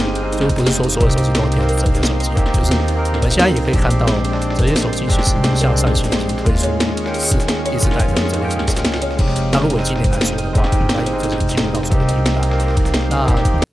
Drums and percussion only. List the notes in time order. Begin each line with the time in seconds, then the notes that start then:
0.07 snare
0.15 closed hi-hat, ride
0.32 closed hi-hat, cabasa
0.41 snare
0.49 kick, closed hi-hat, ride, cabasa
0.58 snare, cabasa
0.66 snare, closed hi-hat, cabasa
0.75 snare
0.83 closed hi-hat, ride, cabasa
0.92 snare
1.01 kick, closed hi-hat, cabasa
1.09 snare
1.18 closed hi-hat, ride, cabasa
1.35 snare, closed hi-hat, cabasa
1.44 snare
1.52 closed hi-hat, ride
1.61 snare
1.69 closed hi-hat, cabasa
1.78 snare
1.86 kick, closed hi-hat, ride, cabasa
1.95 snare, cabasa
2.03 snare, closed hi-hat, open hi-hat, cabasa
2.12 snare
2.20 closed hi-hat, ride, cabasa
2.37 kick, closed hi-hat, cabasa
2.46 snare
2.54 kick, closed hi-hat, ride, cabasa
2.71 snare, closed hi-hat, cabasa
2.80 snare
2.88 closed hi-hat, ride
3.05 closed hi-hat, cabasa
3.14 snare
3.22 kick, closed hi-hat, ride, cabasa
3.31 snare, cabasa
3.39 snare, closed hi-hat, cabasa
3.48 snare
3.56 closed hi-hat, ride, cabasa
3.65 snare
3.73 kick, closed hi-hat, cabasa
3.82 snare
3.90 closed hi-hat, ride, cabasa
4.07 snare, closed hi-hat, cabasa
4.16 snare
4.25 closed hi-hat, ride
4.33 snare
4.42 closed hi-hat, cabasa
4.50 snare
4.59 kick, closed hi-hat, ride, cabasa
4.67 snare, cabasa
4.76 snare, closed hi-hat, open hi-hat, cabasa
4.85 snare
4.93 closed hi-hat, ride, cabasa
5.10 kick, closed hi-hat, cabasa
5.19 snare
5.27 kick, closed hi-hat, ride, cabasa
5.44 snare, closed hi-hat, cabasa
5.53 snare
5.61 closed hi-hat, ride
5.78 closed hi-hat, cabasa
5.87 snare
5.95 kick, closed hi-hat, ride, cabasa
6.04 snare, cabasa
6.12 snare, closed hi-hat, cabasa
6.21 snare
6.29 closed hi-hat, ride, cabasa
6.38 snare
6.46 kick, closed hi-hat, cabasa
6.55 snare
6.63 closed hi-hat, ride, cabasa
6.80 snare, closed hi-hat, cabasa
6.89 snare
6.97 closed hi-hat, ride
7.06 snare
7.14 closed hi-hat, cabasa
7.23 snare
7.31 kick, closed hi-hat, ride, cabasa
7.40 snare, cabasa
7.48 snare, closed hi-hat, open hi-hat, cabasa
7.57 snare
7.65 closed hi-hat, ride, cabasa
7.83 kick, closed hi-hat, cabasa
7.91 snare
8.00 kick, closed hi-hat, ride, cabasa
8.08 cabasa
8.16 snare, closed hi-hat, cabasa
8.25 snare
8.34 closed hi-hat, ride
8.50 closed hi-hat, cabasa
8.59 snare
8.68 kick, snare, closed hi-hat, ride, cabasa
8.76 snare, closed hi-hat, cabasa
8.85 snare, closed hi-hat, cabasa
8.94 snare, closed hi-hat
9.02 closed hi-hat, ride, cabasa
9.11 snare
9.19 kick, closed hi-hat, crash, cabasa
9.28 snare
9.36 closed hi-hat, ride, cabasa
9.53 snare, closed hi-hat, cabasa
9.62 snare
9.70 closed hi-hat, ride
9.79 snare
9.87 closed hi-hat, cabasa
9.96 snare
10.04 kick, closed hi-hat, ride, cabasa
10.13 snare, cabasa
10.21 snare, closed hi-hat, open hi-hat, cabasa
10.30 snare
10.38 closed hi-hat, ride, cabasa
10.55 kick, closed hi-hat, cabasa
10.64 snare
10.72 kick, closed hi-hat, ride, cabasa
10.89 snare, closed hi-hat, cabasa
10.98 snare
11.06 closed hi-hat, ride
11.23 closed hi-hat, cabasa
11.32 snare
11.40 kick, closed hi-hat, ride, cabasa
11.49 snare, cabasa
11.57 snare, closed hi-hat, cabasa
11.66 snare
11.75 closed hi-hat, ride, cabasa
11.83 snare
11.92 kick, closed hi-hat, cabasa
12.00 snare
12.09 closed hi-hat, ride, cabasa
12.26 snare, closed hi-hat, cabasa
12.34 snare
12.43 closed hi-hat, ride
12.51 snare
12.60 closed hi-hat, cabasa
12.68 snare
12.77 kick, closed hi-hat, ride, cabasa
12.85 snare, cabasa
12.94 snare, closed hi-hat, open hi-hat, cabasa
13.03 snare
13.11 closed hi-hat, ride, cabasa
13.28 kick, closed hi-hat, cabasa
13.37 snare
13.45 kick, closed hi-hat, ride, cabasa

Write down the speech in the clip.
就不是说所有手机都会变成折叠手机啦，就是我们现在也可以看到折叠手机，其实像三星已经推出四第四代的折叠手机产品了。那如果今年来说的话，应该就是进入到所谓第五代。那